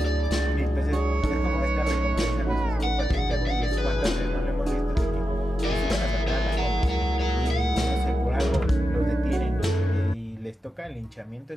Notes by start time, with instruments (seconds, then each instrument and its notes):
Already playing: analog synth bass D2, tonewheel organ F#3 D4 E4 G#4, grand piano D4
0.00 grand piano F#4 G#4, closed hi-hat
0.05 overdriven electric guitar D5
0.30 analog synth bass C#2, grand piano D4 F#4 G#4, snare, closed hi-hat
0.60 grand piano D4 F#4 G#4
0.91 grand piano D4 F#4 G#4, harmonica C#5, closed hi-hat
1.22 analog synth bass B1, tonewheel organ A3 C#4 D#4 B4, grand piano C#4 D#4 A4, kick, closed hi-hat
1.52 grand piano C#4 D#4 B4
1.83 grand piano C#4 D#4 A4, closed hi-hat
1.88 snare
2.14 analog synth bass A1, grand piano C#4 D#4 A4, closed hi-hat
2.19 snare
2.45 grand piano C#4 D#4 F#4
2.49 harmonica B4
2.77 grand piano C#4 D#4 A4, closed hi-hat
2.84 overdriven electric guitar F#5
3.00 overdriven electric guitar D5
3.08 analog synth bass G#1, tonewheel organ F#3 D4 E4 G#4, grand piano D4 F#4 G#4, kick, closed hi-hat
3.15 overdriven electric guitar F#5
3.31 overdriven electric guitar D5
3.40 grand piano D4 F#4 B4
3.47 overdriven electric guitar F#5
3.63 overdriven electric guitar D5
3.70 grand piano D4 F#4 G#4, closed hi-hat
3.78 overdriven electric guitar B4
4.02 analog synth bass E1, grand piano D4 F#4 B4, snare, closed hi-hat
4.33 grand piano D4 F#4 B4
4.65 grand piano D4 F#4 G#4, closed hi-hat
4.95 analog synth bass F#1, tonewheel organ F#3 A#3 E4 G#4, grand piano E4 G#4 A#4, kick, closed hi-hat
5.26 grand piano E4 G#4 C#5
5.57 grand piano E4 G#4 A#4, closed hi-hat
5.64 overdriven electric guitar G#4 E5
5.88 analog synth bass G#1, grand piano E4 G#4 C#5, snare, closed hi-hat
5.94 overdriven electric guitar G#4 E5
6.18 grand piano E4 G#4 A#4
6.28 overdriven electric guitar G#4 E5
6.50 grand piano E4 G#4 A#4, closed hi-hat
6.58 overdriven electric guitar C#5 F#5
6.80 analog synth bass C#2, grand piano E4 G#4 A#4, kick, closed hi-hat
6.88 overdriven electric guitar C#5 F#5
7.12 grand piano E4 G#4 A#4
7.20 overdriven electric guitar C#5 F#5
7.43 grand piano E4 G#4 A#4, closed hi-hat
7.51 overdriven electric guitar F#5
7.74 analog synth bass C2, grand piano E4 G#4 A#4, snare, closed hi-hat
8.04 grand piano E4 G#4 A#4
8.35 grand piano E4 G#4 A#4
8.40 snare
8.54 floor tom
8.66 analog synth bass B1, tonewheel organ D#3 A3 B4 C#5, grand piano D#3 A3 C#4, kick, closed hi-hat
9.00 grand piano D4
9.32 grand piano F#4, closed hi-hat
9.59 analog synth bass F#2, grand piano G#4, closed hi-hat
9.64 grand piano A4, snare